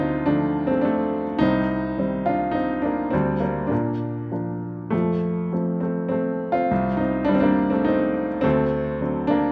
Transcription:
0.00 1.36 D2 medium
0.00 0.26 C4 medium
0.00 0.26 D4 medium
0.00 0.24 D#4 medium
0.00 1.43 F4 medium
0.26 1.37 D3 soft
0.26 1.38 F3 soft
0.26 0.69 A3 soft
0.26 0.71 D4 medium
0.67 0.83 A3 soft
0.67 0.83 C4 medium
0.81 1.24 A3 medium
0.81 1.23 D4 medium
1.39 3.09 C2 medium
1.39 1.98 C4 medium
1.39 2.28 D#4 medium
1.98 3.09 D#3 soft
1.98 3.09 G3 soft
1.98 2.53 C4 medium
2.26 2.54 D4 medium
2.26 2.55 F4 medium
2.51 2.81 C4 medium
2.51 2.83 D#4 medium
2.82 3.12 A#3 medium
2.82 3.10 D4 medium
3.11 3.70 D2 medium
3.11 3.40 G3 medium
3.11 3.39 C4 medium
3.40 3.70 G3 soft
3.40 3.69 A#3 medium
3.67 4.89 A#2 medium
3.67 4.31 A#3 medium
3.67 4.31 D4 medium
4.32 4.91 F3 soft
4.32 4.91 A#3 soft
4.32 4.91 D4 soft
4.90 6.67 F2 medium
4.90 5.51 F3 soft
4.90 5.51 A3 medium
5.52 6.67 F3 soft
5.52 5.82 A3 soft
5.52 5.79 C4 soft
5.80 6.10 A3 soft
5.80 6.07 C4 medium
6.09 6.53 A3 medium
6.09 6.51 C4 medium
6.52 6.96 C4 medium
6.52 7.00 F4 medium
6.71 8.41 C2 medium
6.97 7.27 C4 medium
6.97 7.28 D#4 medium
7.25 7.35 G3 medium
7.25 7.34 D4 medium
7.29 8.41 D#3 soft
7.29 7.33 C4 soft
7.35 7.42 C4 medium
7.40 7.71 A#3 medium
7.40 7.72 D4 medium
7.70 7.86 A3 medium
7.70 7.85 C4 medium
7.85 8.28 C4 medium
7.85 8.26 D#4 medium
8.41 9.52 D2 medium
8.41 9.26 A3 medium
8.41 9.00 C4 medium
9.01 9.52 D3 soft
9.01 9.52 F#3 soft
9.01 9.52 C4 medium
9.27 9.52 A#3 medium
9.27 9.52 D4 medium

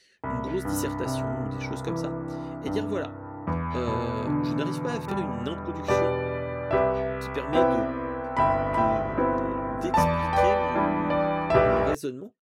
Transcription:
0.24 3.44 C2 soft
0.65 2.25 G2 soft
1.06 2.64 C3 soft
1.88 3.43 E3 soft
2.67 3.44 G2 soft
3.47 6.69 E2 soft
3.88 5.44 B2 soft
4.27 5.86 D3 soft
5.08 6.69 G3 soft
5.88 6.70 B2 soft
5.88 6.69 G4 soft
5.88 6.69 B4 soft
5.88 6.68 D5 medium
6.71 9.93 C2 soft
6.71 8.34 G4 soft
6.71 7.55 B4 soft
6.71 7.55 E5 medium
7.53 8.21 B3 soft
7.53 8.21 C4 soft
7.53 8.21 E4 soft
7.53 9.14 B4 soft
7.53 8.38 E5 soft
7.53 8.37 G5 soft
8.37 9.93 G1 soft
8.37 8.76 E5 soft
8.37 8.76 G5 soft
8.37 8.73 B5 medium
8.74 9.93 E5 soft
8.74 9.93 G5 soft
8.74 9.91 B5 medium
9.18 9.81 B3 soft
9.18 9.81 C4 soft
9.18 9.81 E4 soft
9.94 11.95 E2 medium
9.94 10.36 D5 soft
9.94 10.36 A5 medium
10.33 11.15 G5 medium
10.37 11.54 B4 soft
10.37 11.09 D5 medium
10.75 11.37 G3 soft
10.75 11.38 D4 soft
10.75 11.38 E4 soft
11.10 11.53 D5 medium
11.50 11.95 E5 medium
11.54 11.95 B1 soft
11.54 11.95 G4 medium
11.54 11.95 B4 medium

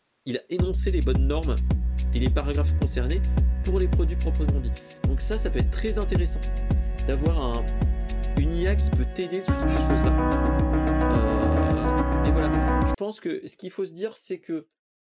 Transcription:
0.59 1.39 B1 medium
0.59 5.04 D#3 medium
0.59 kick medium
0.59 shaker soft
0.85 6.55 B3 medium
0.85 shaker medium
1.01 shaker soft
1.15 12.95 F#4 medium
1.15 kick medium
1.15 shaker soft
1.43 2.50 B1 medium
1.43 shaker medium
1.57 shaker soft
1.71 12.95 C#5 medium
1.71 kick medium
1.71 shaker soft
1.98 shaker medium
2.13 shaker soft
2.26 kick medium
2.26 shaker soft
2.54 2.77 D#2 medium
2.54 shaker medium
2.68 shaker soft
2.82 3.61 B1 medium
2.82 kick medium
2.82 shaker soft
3.10 shaker medium
3.24 shaker soft
3.37 kick medium
3.37 shaker soft
3.65 4.72 B1 medium
3.65 shaker medium
3.79 shaker soft
3.93 kick medium
3.93 shaker soft
4.21 shaker medium
4.35 shaker soft
4.48 kick loud
4.48 shaker soft
4.76 shaker medium
4.90 shaker soft
5.04 5.84 F#1 medium
5.04 9.48 E3 medium
5.04 kick loud
5.04 shaker soft
5.24 9.48 A3 medium
5.32 shaker medium
5.46 shaker soft
5.60 kick medium
5.60 shaker soft
5.87 6.95 F#1 medium
5.87 shaker medium
6.01 shaker soft
6.15 kick loud
6.15 shaker soft
6.43 shaker medium
6.57 shaker soft
6.71 kick medium
6.71 shaker soft
6.98 7.21 A1 medium
6.98 shaker medium
7.13 shaker soft
7.26 8.06 F#1 medium
7.26 kick loud
7.26 shaker soft
7.54 shaker medium
7.68 shaker soft
7.82 kick medium
7.82 shaker soft
8.09 8.64 F#1 medium
8.09 shaker medium
8.23 shaker soft
8.37 kick medium
8.37 shaker soft
8.65 8.88 C#2 medium
8.65 shaker medium
8.78 shaker soft
8.92 kick medium
8.92 shaker soft
9.20 shaker medium
9.34 shaker soft
9.48 10.28 B1 medium
9.48 12.95 D#3 medium
9.48 9.61 C#4 medium
9.48 kick medium
9.48 shaker soft
9.62 9.75 D#3 medium
9.76 9.88 D#3 medium
9.76 shaker medium
9.90 10.02 D#3 medium
9.90 shaker soft
10.04 10.17 D#3 medium
10.04 12.95 B3 medium
10.04 kick medium
10.04 shaker soft
10.18 10.31 B3 medium
10.31 11.39 B1 medium
10.31 10.45 C#4 medium
10.31 shaker medium
10.45 10.58 D#3 medium
10.45 shaker soft
10.59 10.72 D#3 medium
10.59 kick loud
10.59 shaker soft
10.73 10.86 D#3 medium
10.87 11.00 D#3 medium
10.87 shaker medium
11.01 11.14 B3 medium
11.01 shaker soft
11.14 11.28 C#4 medium
11.14 kick medium
11.14 shaker soft
11.29 11.41 D#3 medium
11.42 11.66 D#2 medium
11.42 11.55 D#3 medium
11.42 shaker medium
11.56 11.69 D#3 medium
11.56 shaker soft
11.70 12.50 B1 medium
11.70 11.84 D#3 medium
11.70 kick medium
11.70 shaker soft
11.84 11.98 B3 medium
11.98 12.12 C#4 medium
11.98 shaker medium
12.12 12.24 D#3 medium
12.12 shaker soft
12.26 12.38 D#3 medium
12.26 kick medium
12.26 shaker soft
12.40 12.52 D#3 medium
12.53 12.95 B1 medium
12.53 12.67 D#3 medium
12.53 shaker medium
12.67 12.81 B3 medium
12.67 shaker soft
12.81 12.95 C#4 medium
12.81 kick medium
12.81 shaker soft

